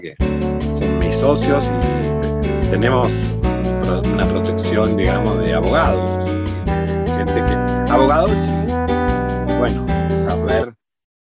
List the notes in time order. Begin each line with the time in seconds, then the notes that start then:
0.20 D2 D3 F#3 A3 C4 F#4, kick, snare
0.40 F#3, snare
0.60 D2 A3, cross-stick, snare
0.81 A3 C4 F#4, kick, snare
1.00 A1 A2, kick, snare
1.21 snare
1.41 A3 C4 F#4, cross-stick, snare
1.62 B3, kick, snare
1.81 D2 D3 A3 C4 F#4, kick, cross-stick, snare
2.02 A3, snare
2.22 D2, snare
2.42 G3 A3 C4 F#4, kick, snare
2.62 A1 A2 F#3, kick, cross-stick, snare
2.83 snare
3.03 A3 C4 F#4, snare
3.22 kick, cross-stick, snare
3.42 B1 B2 F#3 A3 D#4, kick, snare
3.63 F#3, snare
3.83 B1, cross-stick, snare
4.03 F#3 A3 D#4, kick, snare
4.22 F#2, kick, snare
4.43 snare
4.63 F#3 A3 D#4, cross-stick, snare
4.83 kick, snare
5.03 B1 B2 F#3 A3 B3 D#4, kick, cross-stick, snare
5.25 A3, snare
5.45 B1, snare
5.63 F#3 A3 D#4, kick, snare
5.84 F#2, kick, cross-stick, snare
6.06 snare
6.25 F#3 A3 D#4, snare
6.46 kick, cross-stick, snare
6.66 E2 E3 G3 B3 D4 G4, kick, snare
6.86 G3, snare
7.06 E2 B3, cross-stick, snare
7.26 B3 D4 G4, kick, snare
7.46 B1 B2, kick, snare
7.67 snare
7.86 B3 D4 G4, cross-stick, snare
8.06 kick, snare
8.26 E2 E3 G3 B3 D4 G4, kick, cross-stick, snare
8.47 G3, snare
8.67 E2 B3, snare
8.87 B3 D4 G4, kick, snare
9.07 B1 B2, kick, cross-stick, snare
9.28 snare
9.46 B3 D4 G4, snare
9.68 kick, cross-stick, snare
9.87 E2 E3 G3 A3 C4 G4, kick, snare
10.09 G3, snare
10.28 E2 A3, cross-stick, snare
10.47 A3 C4 G4, kick, snare